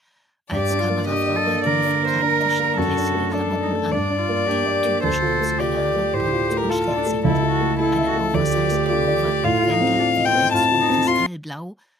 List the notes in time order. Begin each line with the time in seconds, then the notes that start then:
0.51 G2 G4 D5
0.71 D4
0.79 F4
0.89 A#3
1.08 D4 G4 D#5
1.28 D5
1.36 A4
1.46 A#3
1.64 D3 A#4 D5
1.84 D4
2.03 A#3
2.08 C5
2.21 D4 A#4
2.40 D5
2.59 A#3
2.77 F#2 F#4 A4
2.96 D4
3.15 A3
3.33 D4 A4
3.52 D5
3.62 D#4
3.72 A3
3.91 G2 D4 D5
4.10 D4
4.20 F4
4.29 A#3
4.48 D4 G4
4.66 D5
4.85 A#3
5.03 D2 A4 C5
5.22 F4
5.40 A3
5.59 F4 G4 D5
5.77 D5
5.95 A3
6.14 A2 C5
6.32 F4
6.50 A3
6.57 A#4
6.69 F4 A4
6.87 D5
6.97 D4
7.06 A3
7.24 C#2 E4 A4
7.43 E4
7.51 F#4
7.61 A3
7.79 E4 A4
7.98 E5
8.07 F#4
8.16 A3
8.34 D2 G4 D5
8.53 F4
8.71 A3
8.88 F4 D5
9.07 D5
9.26 A3
9.44 A2 F4 F5
9.63 F4
9.72 D#4
9.81 C4
9.98 D4 F4
10.17 D#5
10.25 C4 G5
10.35 C4
10.53 A2 F4 A5
10.72 F4
10.80 D#4
10.90 C4
11.08 F4 C6